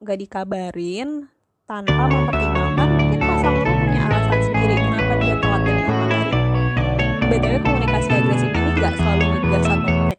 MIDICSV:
0, 0, Header, 1, 4, 480
1, 0, Start_track
1, 0, Tempo, 443787
1, 2044, Time_signature, 5, 2, 24, 8
1, 10933, End_track
2, 0, Start_track
2, 0, Title_t, "Clean electric guitar"
2, 0, Program_c, 0, 27
2, 2036, Note_on_c, 0, 74, 76
2, 2277, Note_off_c, 0, 74, 0
2, 2281, Note_on_c, 0, 73, 69
2, 2517, Note_off_c, 0, 73, 0
2, 2522, Note_on_c, 0, 76, 71
2, 2758, Note_off_c, 0, 76, 0
2, 2762, Note_on_c, 0, 73, 68
2, 3002, Note_off_c, 0, 73, 0
2, 3006, Note_on_c, 0, 74, 70
2, 3226, Note_off_c, 0, 74, 0
2, 3239, Note_on_c, 0, 74, 70
2, 3475, Note_on_c, 0, 69, 73
2, 3481, Note_off_c, 0, 74, 0
2, 3714, Note_off_c, 0, 69, 0
2, 3718, Note_on_c, 0, 71, 66
2, 3949, Note_off_c, 0, 71, 0
2, 3953, Note_on_c, 0, 69, 71
2, 4192, Note_off_c, 0, 69, 0
2, 4192, Note_on_c, 0, 68, 68
2, 4443, Note_off_c, 0, 68, 0
2, 4443, Note_on_c, 0, 69, 78
2, 4671, Note_off_c, 0, 69, 0
2, 4676, Note_on_c, 0, 71, 71
2, 4910, Note_off_c, 0, 71, 0
2, 4915, Note_on_c, 0, 68, 75
2, 5159, Note_off_c, 0, 68, 0
2, 5160, Note_on_c, 0, 73, 69
2, 5394, Note_on_c, 0, 71, 72
2, 5402, Note_off_c, 0, 73, 0
2, 5638, Note_off_c, 0, 71, 0
2, 5639, Note_on_c, 0, 76, 69
2, 5866, Note_off_c, 0, 76, 0
2, 5870, Note_on_c, 0, 73, 80
2, 6116, Note_off_c, 0, 73, 0
2, 6122, Note_on_c, 0, 68, 68
2, 6373, Note_off_c, 0, 68, 0
2, 6373, Note_on_c, 0, 66, 76
2, 6606, Note_on_c, 0, 64, 72
2, 6608, Note_off_c, 0, 66, 0
2, 6837, Note_off_c, 0, 64, 0
2, 6841, Note_on_c, 0, 74, 81
2, 7078, Note_off_c, 0, 74, 0
2, 7078, Note_on_c, 0, 73, 71
2, 7322, Note_off_c, 0, 73, 0
2, 7322, Note_on_c, 0, 74, 72
2, 7561, Note_off_c, 0, 74, 0
2, 7565, Note_on_c, 0, 73, 64
2, 7804, Note_off_c, 0, 73, 0
2, 7810, Note_on_c, 0, 74, 71
2, 8027, Note_off_c, 0, 74, 0
2, 8040, Note_on_c, 0, 74, 65
2, 8275, Note_off_c, 0, 74, 0
2, 8280, Note_on_c, 0, 69, 79
2, 8517, Note_off_c, 0, 69, 0
2, 8521, Note_on_c, 0, 71, 67
2, 8754, Note_off_c, 0, 71, 0
2, 8758, Note_on_c, 0, 69, 73
2, 8997, Note_off_c, 0, 69, 0
2, 8997, Note_on_c, 0, 68, 67
2, 9243, Note_off_c, 0, 68, 0
2, 9243, Note_on_c, 0, 69, 77
2, 9484, Note_off_c, 0, 69, 0
2, 9484, Note_on_c, 0, 71, 69
2, 9721, Note_off_c, 0, 71, 0
2, 9721, Note_on_c, 0, 68, 70
2, 9953, Note_off_c, 0, 68, 0
2, 9958, Note_on_c, 0, 73, 64
2, 10199, Note_off_c, 0, 73, 0
2, 10199, Note_on_c, 0, 71, 70
2, 10436, Note_off_c, 0, 71, 0
2, 10441, Note_on_c, 0, 76, 65
2, 10683, Note_off_c, 0, 76, 0
2, 10685, Note_on_c, 0, 73, 77
2, 10918, Note_off_c, 0, 73, 0
2, 10933, End_track
3, 0, Start_track
3, 0, Title_t, "Clean electric guitar"
3, 0, Program_c, 1, 27
3, 2037, Note_on_c, 1, 38, 70
3, 2290, Note_on_c, 1, 61, 54
3, 2522, Note_on_c, 1, 50, 60
3, 2761, Note_on_c, 1, 54, 51
3, 3005, Note_on_c, 1, 45, 56
3, 3236, Note_off_c, 1, 54, 0
3, 3249, Note_on_c, 1, 54, 53
3, 3471, Note_off_c, 1, 61, 0
3, 3484, Note_on_c, 1, 61, 53
3, 3728, Note_on_c, 1, 62, 53
3, 3847, Note_off_c, 1, 62, 0
3, 3847, Note_on_c, 1, 64, 44
3, 3948, Note_off_c, 1, 38, 0
3, 3961, Note_on_c, 1, 38, 67
3, 4204, Note_off_c, 1, 61, 0
3, 4221, Note_on_c, 1, 61, 52
3, 4424, Note_off_c, 1, 61, 0
3, 4435, Note_off_c, 1, 45, 0
3, 4442, Note_off_c, 1, 38, 0
3, 4443, Note_off_c, 1, 50, 0
3, 4445, Note_off_c, 1, 64, 0
3, 4446, Note_off_c, 1, 54, 0
3, 4448, Note_on_c, 1, 45, 72
3, 4454, Note_on_c, 1, 52, 58
3, 4466, Note_on_c, 1, 56, 61
3, 4474, Note_on_c, 1, 61, 59
3, 4481, Note_on_c, 1, 64, 66
3, 4692, Note_off_c, 1, 61, 0
3, 4705, Note_on_c, 1, 61, 55
3, 4922, Note_off_c, 1, 52, 0
3, 4935, Note_on_c, 1, 52, 56
3, 5171, Note_off_c, 1, 56, 0
3, 5184, Note_on_c, 1, 56, 52
3, 5405, Note_off_c, 1, 45, 0
3, 5410, Note_on_c, 1, 40, 56
3, 5643, Note_off_c, 1, 56, 0
3, 5656, Note_on_c, 1, 56, 54
3, 5880, Note_off_c, 1, 61, 0
3, 5893, Note_on_c, 1, 61, 54
3, 6118, Note_off_c, 1, 64, 0
3, 6122, Note_on_c, 1, 62, 57
3, 6255, Note_off_c, 1, 62, 0
3, 6255, Note_on_c, 1, 64, 48
3, 6366, Note_off_c, 1, 40, 0
3, 6370, Note_on_c, 1, 45, 69
3, 6602, Note_off_c, 1, 61, 0
3, 6615, Note_on_c, 1, 61, 54
3, 6820, Note_off_c, 1, 52, 0
3, 6820, Note_off_c, 1, 56, 0
3, 6820, Note_off_c, 1, 61, 0
3, 6832, Note_off_c, 1, 45, 0
3, 6837, Note_on_c, 1, 47, 71
3, 6849, Note_off_c, 1, 64, 0
3, 7087, Note_on_c, 1, 59, 54
3, 7320, Note_off_c, 1, 47, 0
3, 7323, Note_on_c, 1, 50, 58
3, 7564, Note_on_c, 1, 57, 53
3, 7794, Note_on_c, 1, 42, 56
3, 8046, Note_off_c, 1, 57, 0
3, 8050, Note_on_c, 1, 57, 53
3, 8269, Note_off_c, 1, 59, 0
3, 8282, Note_on_c, 1, 59, 52
3, 8536, Note_on_c, 1, 64, 54
3, 8770, Note_on_c, 1, 49, 60
3, 8990, Note_off_c, 1, 50, 0
3, 9003, Note_on_c, 1, 50, 58
3, 9006, Note_off_c, 1, 49, 0
3, 9210, Note_off_c, 1, 42, 0
3, 9214, Note_off_c, 1, 59, 0
3, 9221, Note_off_c, 1, 64, 0
3, 9240, Note_on_c, 1, 40, 69
3, 9243, Note_off_c, 1, 50, 0
3, 9486, Note_off_c, 1, 57, 0
3, 9486, Note_on_c, 1, 57, 49
3, 9603, Note_off_c, 1, 57, 0
3, 9603, Note_on_c, 1, 59, 44
3, 9722, Note_on_c, 1, 52, 59
3, 9980, Note_on_c, 1, 57, 51
3, 10208, Note_on_c, 1, 47, 55
3, 10442, Note_off_c, 1, 57, 0
3, 10447, Note_on_c, 1, 57, 54
3, 10685, Note_off_c, 1, 59, 0
3, 10700, Note_on_c, 1, 59, 51
3, 10933, Note_off_c, 1, 40, 0
3, 10933, Note_off_c, 1, 47, 0
3, 10933, Note_off_c, 1, 52, 0
3, 10933, Note_off_c, 1, 57, 0
3, 10933, Note_off_c, 1, 59, 0
3, 10933, End_track
4, 0, Start_track
4, 0, Title_t, "Picked electric bass"
4, 0, Program_c, 2, 34
4, 2044, Note_on_c, 2, 38, 84
4, 2409, Note_off_c, 2, 38, 0
4, 2524, Note_on_c, 2, 38, 80
4, 2889, Note_off_c, 2, 38, 0
4, 3000, Note_on_c, 2, 38, 79
4, 3367, Note_off_c, 2, 38, 0
4, 3482, Note_on_c, 2, 38, 85
4, 3848, Note_off_c, 2, 38, 0
4, 3960, Note_on_c, 2, 35, 80
4, 4327, Note_off_c, 2, 35, 0
4, 4442, Note_on_c, 2, 33, 85
4, 4808, Note_off_c, 2, 33, 0
4, 4914, Note_on_c, 2, 33, 78
4, 5283, Note_off_c, 2, 33, 0
4, 5401, Note_on_c, 2, 33, 80
4, 5767, Note_off_c, 2, 33, 0
4, 5875, Note_on_c, 2, 33, 86
4, 6243, Note_off_c, 2, 33, 0
4, 6358, Note_on_c, 2, 45, 77
4, 6725, Note_off_c, 2, 45, 0
4, 6840, Note_on_c, 2, 35, 82
4, 7206, Note_off_c, 2, 35, 0
4, 7316, Note_on_c, 2, 35, 73
4, 7684, Note_off_c, 2, 35, 0
4, 7808, Note_on_c, 2, 35, 87
4, 8171, Note_off_c, 2, 35, 0
4, 8285, Note_on_c, 2, 35, 84
4, 8649, Note_off_c, 2, 35, 0
4, 8764, Note_on_c, 2, 47, 76
4, 9129, Note_off_c, 2, 47, 0
4, 9243, Note_on_c, 2, 40, 80
4, 9609, Note_off_c, 2, 40, 0
4, 9727, Note_on_c, 2, 40, 79
4, 10091, Note_off_c, 2, 40, 0
4, 10206, Note_on_c, 2, 40, 81
4, 10571, Note_off_c, 2, 40, 0
4, 10686, Note_on_c, 2, 40, 77
4, 10933, Note_off_c, 2, 40, 0
4, 10933, End_track
0, 0, End_of_file